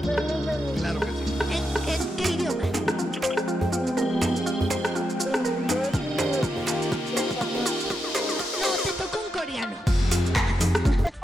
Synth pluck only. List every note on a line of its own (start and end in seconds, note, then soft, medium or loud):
2.00 2.13 F4 medium
2.25 2.37 F4 medium
2.49 2.62 A#4 medium
2.74 2.87 D#4 medium
2.99 3.06 F4 medium
3.23 3.36 C5 loud
3.48 3.60 F4 medium
3.72 3.85 F4 medium
3.97 4.10 A#4 medium
4.21 4.35 D#4 medium
4.46 4.54 F4 medium
4.71 4.83 C5 loud
4.95 5.08 F4 medium
5.20 5.33 F4 medium
5.44 5.57 A#4 medium
5.69 5.83 D#4 medium
5.94 6.01 F4 medium
6.18 6.31 C5 medium
6.43 6.55 F4 medium
6.67 6.80 F4 medium
6.92 7.00 F4 medium
7.17 7.29 C5 loud
7.41 7.54 F4 medium
7.66 7.78 F4 medium
7.90 7.98 F4 medium
8.15 8.28 C5 loud
8.39 8.47 F4 medium
8.64 8.77 C5 medium
8.89 8.96 F4 medium
9.13 9.21 F4 medium
9.38 9.46 F4 medium
9.62 9.70 F4 medium
9.87 10.00 F4 medium
10.11 10.24 F4 medium
10.36 10.49 A#4 medium
10.61 10.74 D#4 medium
10.85 10.93 F4 medium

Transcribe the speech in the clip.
Johnny, Johnny, Claro que sí. ¿en, en qué idioma? en, en inglés y, y español. No, te tocó un coreano.